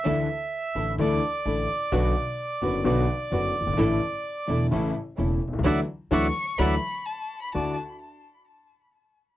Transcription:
X:1
M:4/4
L:1/16
Q:1/4=128
K:D
V:1 name="Violin"
z16 | z16 | z16 | z4 c'4 b4 a3 b |
a2 z12 z2 |]
V:2 name="Bandoneon"
e8 d8- | d8 d8- | d8 z8 | [def]2 z2 [def]2 z2 [def]2 z6 |
d2 z12 z2 |]
V:3 name="String section"
[DEA]2 z4 [DEA]2 [DEA]2 z2 [DEA]2 z2 | [DFB]2 z4 [DFB]2 [DFB]2 z2 [DFB]2 z2 | [DEA]2 z4 [DEA]2 [CEA]2 z2 [CEA]2 z2 | [DEF]2 z2 [DEF]2 z2 [DEF]2 z6 |
[DEF]2 z12 z2 |]
V:4 name="Grand piano" clef=bass
[D,,D,E,A,E]2 z4 [A,,,A,,D,E,A,E]2 [D,,D,E,A,E]2 z2 [A,,,A,,D,E,A,E]2 z2 | [B,,,B,,D,F,B,F]2 z4 [F,,,F,,D,F,B,F]2 [B,,,B,,D,F,B,F]2 z2 [F,,,F,,D,F,B,F]2 z/2 F,,,/2 G,,,/2 ^G,,,/2 | [A,,,A,,D,E,A,E]2 z4 [E,,,E,,D,E,A,E]2 [A,,,A,,C,E,A,E]2 z2 [E,,,E,,C,E,A,E]2 z/2 B,,,/2 =C,,/2 ^C,,/2 | [D,E,F,]2 z2 [D,E,F,]2 z2 [D,E,F,]2 z6 |
[D,,DEF]2 z12 z2 |]
V:5 name="Upright bass" clef=bass
D,,3/2 z4 z/2 A,,,3/2 z/2 D,,3/2 z2 z/2 A,,,3/2 z2 z/2 | B,,,3/2 z4 z/2 F,,,3/2 z/2 B,,,3/2 z2 z/2 F,,,3/2 z F,,,/2 G,,,/2 ^G,,,/2 | A,,,3/2 z4 z/2 E,,,3/2 z/2 A,,,3/2 z2 z/2 E,,,3/2 z B,,,/2 =C,,/2 ^C,,/2 | D,,3/2 z2 z/2 D,,3/2 z2 z/2 D,,3/2 z6 z/2 |
D,,2 z12 z2 |]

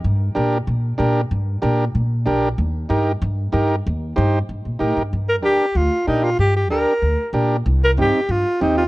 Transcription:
X:1
M:4/4
L:1/8
Q:1/4=189
K:Gm
V:1 name="Alto saxophone"
z8 | z8 | z8 | z8 |
z B G2 F2 E F | G G B4 z2 | z B G2 F2 E F |]
V:2 name="Transistor combo organ"
z2 [DGB] z3 [DGB] z | z2 [DGB] z3 [DGB] z | z2 [EGB] z3 [EGB] z | z2 [EGc] z3 [EGB] z |
z2 [DGB] z3 [DGB] z | z2 [DGB] z3 [DGB] z | z2 [CEG] z3 [CEG] z |]
V:3 name="Upright bass" clef=bass
G,,2 B,,2 B,,2 B,,2 | G,,2 B,,2 B,,2 B,,,2 | E,,2 G,,2 G,,2 G,,2 | E,,2 G,,2 G,, B,, A,, G,, |
G,,2 D,, z D,, z B,,2 | G,,2 D,, z D,, z B,,2 | C,,2 G,, z G,, z E,,2 |]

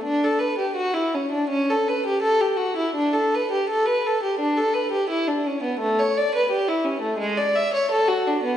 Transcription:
X:1
M:4/4
L:1/16
Q:1/4=84
K:D
V:1 name="Violin"
D A B G F E C D C A B G A G F E | D A B G A B A G D A B G E D C B, | A, c d B G E C A, ^G, d e c A F D B, |]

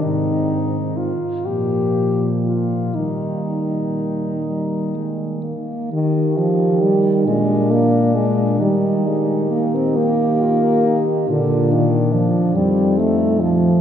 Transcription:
X:1
M:6/8
L:1/16
Q:3/8=44
K:Eb
V:1 name="French horn"
E4 F2 G4 F2 | E8- E2 z2 | z6 D6 | E6 G2 F2 E2 |
D6 C4 z2 |]
V:2 name="French horn"
C4 z2 B,6 | B,8- B,2 z2 | G6 D6 | G12 |
F4 z2 E6 |]
V:3 name="French horn" clef=bass
E,4 z2 F,6 | G,6 G,2 A,2 B,2 | E,2 F,2 G,2 A,2 B,2 A,2 | G,2 A,2 B, C B,6 |
D,2 E,2 F,2 G,2 =A,2 F,2 |]
V:4 name="French horn" clef=bass
A,,4 z2 B,,6 | E,8- E,2 z2 | E,6 B,,6 | E,12 |
B,,4 z2 F,,6 |]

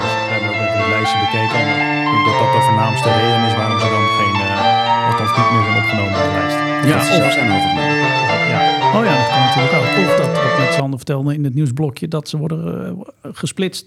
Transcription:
X:1
M:6/8
L:1/16
Q:3/8=78
K:F
V:1 name="Violin"
a2 f2 e2 f2 g2 a2 | [K:Dm] f2 a2 c'2 b4 a2 | g4 d'2 ^c'4 a2 | g2 b2 d'2 ^c'2 f2 e2 |
d6 e2 f2 g2 | a4 f2 g2 b2 a2 | g2 f2 e2 ^c2 d2 e2 |]
V:2 name="Harpsichord"
[FAc]12 | [K:Dm] [FA]6 [EAc]6 | [DGd]6 [EA^c]6 | [DGd]6 [EGA]6 |
[DFA]12 | z A F A d A z B E B G B | z A E A E A E A A, A E A |]
V:3 name="Harpsichord" clef=bass
A,,6 A,6 | [K:Dm] D,6 C,6 | B,,6 A,,6 | B,,6 A,,6 |
D,8- D,2 z2 | D,2 C,2 E,2 D,2 C,2 B,,2 | ^C,2 E,2 D,2 E,2 F,2 E,2 |]
V:4 name="Cello" clef=bass
A,,6 A,6 | [K:Dm] D,6 C,6 | B,,6 A,,6 | B,,6 A,,6 |
D,8- D,2 z2 | D,2 C,2 E,2 D,2 C,2 B,,2 | ^C,2 E,2 D,2 E,2 F,2 E,2 |]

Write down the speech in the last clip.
Dus we hebben ook even het lijstje bekeken. En dan, ik denk dat dat de voornaamste reden is waarom ze dan geen, uh, althans niet meer zijn opgenomen in de lijst. Of ja, dat ze of, zelf zijn overgenomen. Of dat, ja. Oh ja, dat kan natuurlijk ook. Of dat, wat net Sander vertelde in het nieuwsblokje, dat ze worden uh, gesplitst.